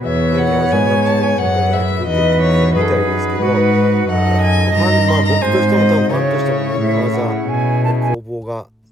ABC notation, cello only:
X:1
M:3/4
L:1/8
Q:1/4=89
K:Bmix
V:1 name="Cello" clef=bass
E,,2 G,,2 F,,2 | E,,2 F,,2 G,,2 | [K:C#m] F,,2 =G,,2 ^G,,2 | C,2 A,,2 B,,2 |]